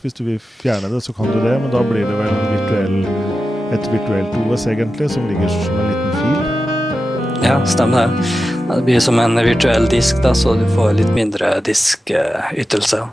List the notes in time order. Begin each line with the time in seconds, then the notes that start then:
1.20 C3 G3 A#3 D#4 G4
1.24 G3 D#4 A#4 D5
1.51 A#3
1.75 G3 A#3 D#4
2.03 C4
2.26 G2 G3 A#3 D#4
2.80 A#3
3.03 G#3 C4 F4
3.26 D3 F4 G#4
3.31 C5 D5
3.81 G#3 C4 F4
4.32 D3 G#3 C4 F4
5.09 D#3 G#3 C4
5.32 F2 F3 G4 G#4
5.37 G#3 C5 D#5
5.61 D#3 G#3 C4
6.12 D#3 G#3 C4 D4
6.39 C3 D#4
6.67 D#4
6.89 D#3 G#3 C4
7.14 F3 G4 G#4 C5 D#5
7.18 B3
7.38 G2 F3 B3 F4 G4 B4
7.42 D4 D5
7.66 F3 B3 D4
8.17 F3 B3 D4
8.42 D3
8.66 F4 G4 B4 D5
8.93 F3 B3 D4 G5
9.19 B5
9.42 C2 C3 F3 D#4 F4 A#4
9.46 G3 A#3 D#4 D5
9.73 G3
9.96 C2
10.22 F3 A#3 D#4
10.47 G2
10.72 D#4 F4 A#4 C5
10.99 F3 A#3 C4 D#4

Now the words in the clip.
Hvis du vil fjerne det, så kan du det, men da blir det vel virtuell, et virtuelt OS egentlig, som ligger som en liten fil. Ja, stemmer det. Det blir som en virtuell disk, da, så du får litt mindre diskytelse.